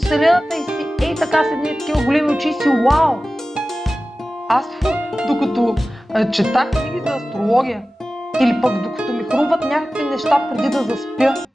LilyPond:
<<
  \new Staff \with { instrumentName = "Resonator guitar played with a steel bar" } { \time 12/8 \key bes \major \tempo 4. = 63 a'4 g'4 a'8 g'8 bes'8 c''8 bes'4 r8 aes''8 | aes''4. f''8 f''4 r4 c''8 ees''8 e''4 | r4 f''8 ees''8 aes'8 f''8 ees''8 aes'8 f''8 ees''8 aes'8 f''8 | }
  \new Staff \with { instrumentName = "Steel-string acoustic guitar" } { \time 12/8 \key bes \major << { r8 d'16 f'16 ees'8 d'16 f'16 f'8 d'16 f'16 r8 f'8 d'8 f'8 g'16 bes'16 d'16 f'16 | r8 f'8 ees'8 f'8 a'8 f'8 r8 e'8 bes2 | r8 f'8 ees'8 f'8 f'8 f'4 f'8 ees'8 d'16 f'16 f'8 d'16 f'16 | } \\ { f,4 r8 f4 r8 bes,4 r8 f4 r8 | f,4 r8 f4 r8 c4 r8 c8 d8 e8 | f,4 r8 f4 r8 f,4 r8 f4 r8 | } >> }
  \new DrumStaff \with { instrumentName = "Drums" } \drummode { \time 12/8 bd4. bd4. bd4. bd4. | bd4. bd4. bd4. bd4. | r4. r4. r4. r4. | }
>>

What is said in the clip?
Вселената и си, ей така с едни такива големи очи и си, вау! Аз, докато чета книги за астрология, или пък докато ми хрумват някакви неща преди да заспя,